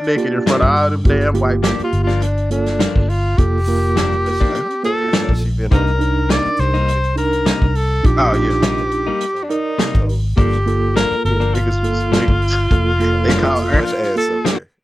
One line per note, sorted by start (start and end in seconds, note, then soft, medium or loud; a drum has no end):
0.00 0.75 D4 medium
0.00 closed hi-hat soft
0.16 0.74 A#3 medium
0.16 0.74 F4 medium
0.16 0.75 G4 medium
0.16 closed hi-hat soft
0.46 0.65 G2 medium
0.46 0.65 F3 medium
0.46 0.65 A#3 medium
0.46 0.65 D4 medium
0.46 snare loud
0.46 closed hi-hat medium
0.62 1.01 G2 medium
0.62 kick medium
0.76 open hi-hat medium
1.04 1.72 G1 medium
1.04 1.24 A#3 medium
1.04 1.25 F4 medium
1.04 1.25 G4 medium
1.04 kick medium
1.04 closed hi-hat medium
1.21 closed hi-hat soft
1.33 2.10 A#3 medium
1.33 2.11 F4 medium
1.33 2.11 G4 medium
1.33 closed hi-hat medium
1.63 1.81 G2 medium
1.63 1.82 F3 medium
1.63 1.82 A#3 medium
1.63 1.82 D4 medium
1.63 1.82 G4 medium
1.63 snare loud
1.63 closed hi-hat medium
1.79 muted fingered electric bass stroke soft
1.79 closed hi-hat soft
1.84 2.01 F4 medium
1.93 2.85 G1 medium
1.93 closed hi-hat medium
2.03 2.24 D4 medium
2.03 2.24 F4 medium
2.08 2.25 F3 soft
2.08 2.25 A#3 soft
2.08 snare soft
2.08 closed hi-hat soft
2.22 2.51 D4 medium
2.22 closed hi-hat medium
2.37 closed hi-hat soft
2.50 3.07 A#3 medium
2.50 3.11 D4 medium
2.50 3.08 F4 medium
2.50 3.08 A4 medium
2.50 closed hi-hat medium
2.66 snare soft
2.66 closed hi-hat soft
2.79 2.98 G2 medium
2.79 2.98 F3 medium
2.79 2.98 A#3 medium
2.79 2.99 D4 medium
2.79 snare loud
2.79 closed hi-hat medium
2.96 3.34 G1 medium
2.96 kick medium
3.09 3.39 F4 medium
3.09 open hi-hat medium
3.38 4.43 F1 medium
3.38 3.58 A#3 medium
3.38 3.58 F4 medium
3.38 4.84 G4 medium
3.38 3.58 A4 medium
3.38 kick loud
3.38 closed hi-hat medium
3.67 4.44 A#3 medium
3.67 4.44 F4 medium
3.67 4.45 A#4 medium
3.67 closed hi-hat medium
3.96 4.15 G2 medium
3.96 4.15 F3 medium
3.96 4.15 A#3 medium
3.96 4.15 D4 medium
3.96 snare medium
3.96 closed hi-hat medium
4.12 closed hi-hat soft
4.26 open hi-hat medium
4.41 4.59 F3 soft
4.41 4.58 A#3 soft
4.41 4.58 D4 medium
4.41 kick medium
4.55 closed hi-hat medium
4.70 closed hi-hat soft
4.83 5.41 A#3 medium
4.83 5.41 F4 medium
4.83 5.41 A4 medium
4.83 5.39 A4 medium
4.83 closed hi-hat medium
5.13 5.31 G2 medium
5.13 5.32 F3 medium
5.13 5.32 A#3 medium
5.13 5.32 D4 medium
5.13 snare loud
5.13 closed hi-hat medium
5.29 5.67 A#1 medium
5.29 kick medium
5.43 open hi-hat medium
5.71 6.38 C2 medium
5.71 5.90 C3 medium
5.71 5.90 G3 medium
5.71 5.90 A#3 medium
5.71 5.91 D4 medium
5.71 5.91 D#4 medium
5.71 5.90 D#4 medium
5.71 5.91 A#4 medium
5.71 6.32 A#4 medium
5.71 kick medium
5.71 closed hi-hat medium
5.87 closed hi-hat soft
5.99 6.76 D4 medium
5.99 6.77 D#4 medium
5.99 6.77 A#4 medium
5.99 closed hi-hat medium
6.29 6.48 C3 medium
6.29 6.48 G3 medium
6.29 6.48 A#3 medium
6.29 6.48 D#4 medium
6.29 6.62 D5 loud
6.29 snare loud
6.29 closed hi-hat medium
6.45 muted fingered electric bass stroke soft
6.45 closed hi-hat soft
6.59 7.51 C2 medium
6.59 7.17 C5 medium
6.59 closed hi-hat medium
6.74 6.92 G3 soft
6.74 6.91 A#3 soft
6.74 6.91 D#4 soft
6.74 closed hi-hat soft
6.88 closed hi-hat medium
7.04 closed hi-hat soft
7.16 7.73 D4 medium
7.16 7.74 D#4 medium
7.16 7.74 A#4 medium
7.16 7.77 A#4 medium
7.16 closed hi-hat medium
7.33 closed hi-hat soft
7.46 7.64 C3 medium
7.46 7.65 G3 medium
7.46 7.65 A#3 medium
7.46 7.65 D#4 medium
7.46 snare loud
7.46 closed hi-hat medium
7.62 8.00 C2 medium
7.62 kick medium
7.75 8.07 A4 medium
7.75 open hi-hat medium
8.03 9.09 A#1 medium
8.03 8.23 D4 medium
8.03 8.24 D#4 medium
8.03 8.24 F4 medium
8.03 9.45 G4 loud
8.03 kick loud
8.03 closed hi-hat medium
8.32 9.10 D4 medium
8.32 9.10 D#4 medium
8.32 9.10 F4 medium
8.32 closed hi-hat medium
8.49 snare soft
8.62 8.81 C3 medium
8.62 8.81 G3 medium
8.62 8.81 A#3 medium
8.62 8.81 D#4 medium
8.62 snare loud
8.62 closed hi-hat medium
8.78 closed hi-hat soft
8.91 closed hi-hat medium
9.07 9.25 G3 soft
9.07 9.24 A#3 medium
9.07 9.24 D#4 medium
9.21 closed hi-hat medium
9.36 closed hi-hat soft
9.43 9.52 D4 medium
9.49 10.07 D#4 medium
9.49 10.11 D#4 medium
9.49 10.07 A#4 medium
9.49 10.07 D5 medium
9.49 closed hi-hat medium
9.79 9.97 C3 medium
9.79 9.97 G3 medium
9.79 9.98 A#3 medium
9.79 9.98 D#4 medium
9.79 snare loud
9.79 closed hi-hat medium
9.95 10.33 G#1 medium
9.95 kick medium
10.09 open hi-hat medium
10.36 11.04 G1 medium
10.36 10.56 G2 medium
10.36 10.56 F3 medium
10.36 10.57 A#3 medium
10.36 10.56 A#3 medium
10.36 10.56 D4 medium
10.36 10.57 F4 medium
10.36 10.92 G4 medium
10.36 10.57 A4 medium
10.36 kick loud
10.36 closed hi-hat medium
10.53 closed hi-hat soft
10.66 11.43 A#3 medium
10.66 11.43 F4 medium
10.66 11.44 A4 medium
10.66 closed hi-hat medium
10.96 11.14 G2 medium
10.96 11.14 F3 medium
10.96 11.14 A#3 medium
10.96 11.15 D4 medium
10.96 11.23 A#4 loud
10.96 snare loud
10.96 closed hi-hat medium
11.11 muted fingered electric bass stroke soft
11.11 closed hi-hat soft
11.25 12.17 G1 medium
11.25 11.56 A#4 medium
11.25 closed hi-hat medium
11.40 11.58 F3 soft
11.40 11.57 A#3 soft
11.40 11.57 D4 soft
11.40 closed hi-hat soft
11.54 14.16 F4 medium
11.54 closed hi-hat medium
11.70 closed hi-hat soft
11.83 12.40 A#3 medium
11.83 12.40 F4 medium
11.83 12.41 A4 medium
11.83 closed hi-hat medium
12.00 closed hi-hat soft
12.12 12.30 G2 medium
12.12 12.31 F3 medium
12.12 12.31 A#3 medium
12.12 12.31 D4 medium
12.12 snare loud
12.12 closed hi-hat medium
12.28 12.66 G1 medium
12.28 kick medium
12.42 open hi-hat medium
12.71 13.75 F1 medium
12.71 12.90 A#3 medium
12.71 12.91 F4 medium
12.71 12.91 A4 medium
12.71 kick loud
12.71 closed hi-hat medium
12.99 13.76 A#3 medium
12.99 13.77 F4 medium
12.99 13.77 A4 medium
12.99 closed hi-hat medium
13.28 13.47 G2 medium
13.28 13.47 F3 medium
13.28 13.47 A#3 medium
13.28 13.47 D4 medium
13.28 snare loud
13.28 closed hi-hat medium
13.45 closed hi-hat soft
13.58 open hi-hat medium
13.73 13.91 F3 soft
13.73 13.90 A#3 medium
13.73 13.90 D4 medium
13.73 kick medium
13.87 closed hi-hat medium
14.03 snare soft
14.03 closed hi-hat soft
14.16 14.59 A#3 medium
14.16 14.59 F4 medium
14.16 14.59 A4 medium
14.16 closed hi-hat medium
14.45 14.59 G2 medium
14.45 14.59 F3 medium
14.45 14.59 A#3 medium
14.45 14.59 D4 medium
14.45 snare medium
14.45 closed hi-hat medium